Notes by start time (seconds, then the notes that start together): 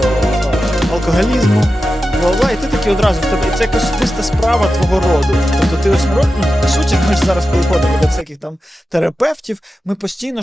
0.02 G#1 G#3 D#4 F#4 A#4 C5 F5, closed hi-hat
0.13 D#4
0.22 G#1 G#3 C4 D#4 F#4 A#4 C5 F5, closed hi-hat
0.33 F#4 F5
0.42 D#4, closed hi-hat
0.53 G#1 G#3 D#4 F4 F#4 A#4 C5 D#5 F5
0.63 snare, closed hi-hat
0.68 closed hi-hat
0.73 D#4 C5, closed hi-hat
0.78 closed hi-hat
0.82 G#1 G#3 C4 D#4 F#4 A#4 C5 F5, snare, closed hi-hat
0.93 F#4
1.03 D#4, closed hi-hat
1.13 G#1 G#3 D#4 F4 F#4 A#4 C5 F5
1.23 closed hi-hat
1.33 D#4 C5
1.42 G#2 G#3 C4 D#4 F#4 A#4 C5 F#5, closed hi-hat
1.53 F#4
1.62 D#1 D#4 A#4 C#5 F5 F#5, kick, closed hi-hat
1.73 F#4
1.82 D#1 D#4 A#4 C#5 F5 F#5, closed hi-hat
1.93 D#4
2.03 C#4 F#5, closed hi-hat
2.13 D#1 D#4 A#4 C#5 F5 F#5
2.23 D#4, closed hi-hat
2.28 closed hi-hat
2.33 F#4 F#5, closed hi-hat
2.38 closed hi-hat
2.42 D#1 D#4 A#4 C#5 F5 F#5, snare, closed hi-hat
2.53 D#4
2.63 C#4, closed hi-hat
2.73 D#1 D#4 A#4 C#5 F5 F#5, snare
2.82 D#4, closed hi-hat
2.93 F#4
3.02 D#1 D#4 A#4 C#5 F5 F#5, kick, closed hi-hat
3.13 D#4
3.22 D#1 C#4 D#4 A#4 C#5 F5 F#5, closed hi-hat
3.33 A#4
3.42 D#1 D#4 A#4 C#5 F5 F#5, closed hi-hat
3.53 F#4 F#5
3.63 closed hi-hat
3.73 D#1 D#4 A#4 C#5 F5 F#5
3.83 C#4, snare, closed hi-hat
3.88 closed hi-hat
3.93 A#4 G#5, closed hi-hat
3.98 closed hi-hat
4.03 D#1 D#4 A#4 C#5 F5 F#5, snare, closed hi-hat
4.13 F#4
4.23 D#4, closed hi-hat
4.33 D#2 D#4 F#4 A#4 C#5 F5 F#5, kick
4.43 A#4, closed hi-hat
4.53 D#5 C6
4.62 C#2 C#4 G#4 C5 D#5 G#5, closed hi-hat
4.73 G#4
4.83 C#2 C4 C#4 G#4 C5 D#5 F5 G#5, kick, closed hi-hat
4.93 G#4
5.02 C#2 C#4 G#4 C5 D#5 F5, closed hi-hat
5.13 F4
5.22 G#5, closed hi-hat
5.33 C#2 C#4 G#4 C5 D#5 F5
5.43 C4, closed hi-hat
5.48 closed hi-hat
5.53 G#4 G#5, closed hi-hat
5.58 closed hi-hat
5.62 C#2 C#4 G#4 C5 D#5 F5, snare, closed hi-hat
5.73 F4
5.83 closed hi-hat
5.93 C#2 C#4 G#4 C5 D#5 F5, snare
6.03 C4, closed hi-hat
6.13 G#4
6.22 C#2 C#4 G#4 C5 D#5 G#5, kick, closed hi-hat
6.33 F4
6.42 C#2 C#4 G#4 C5 D#5 F5, closed hi-hat
6.53 C#4
6.62 C#2 C4 C#4 G#4 C5 D#5 F5, closed hi-hat
6.73 G#4 G#5
6.83 C#4, closed hi-hat
6.93 C#2 C#4 F4 G#4 C5 D#5 F5 F#5
7.03 snare, closed hi-hat
7.08 closed hi-hat
7.13 C#4 F5, closed hi-hat
7.18 closed hi-hat
7.22 C#2 C4 C#4 G#4 C5 D#5 F5, snare, closed hi-hat
7.33 G#4
7.42 C#4, closed hi-hat
7.53 C#2 C#4 F4 G#4 C5 D#5 F5
7.62 closed hi-hat
7.73 C#4 D#5
7.82 C#2 C4 C#4 G#4 C5 D#5 G#5, closed hi-hat
7.93 G#4
8.02 D#4 A#4 C#5 F5 F#5, kick, closed hi-hat
8.13 F#4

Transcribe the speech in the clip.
е, алкоголізму, бла-бла, і ти такий одразу в тебе. І це як особиста справа твого роду. Тобто ти ось народ... ну, по суті ж, ми ж зараз, коли ходимо до всяких там терапевтів, ми постійно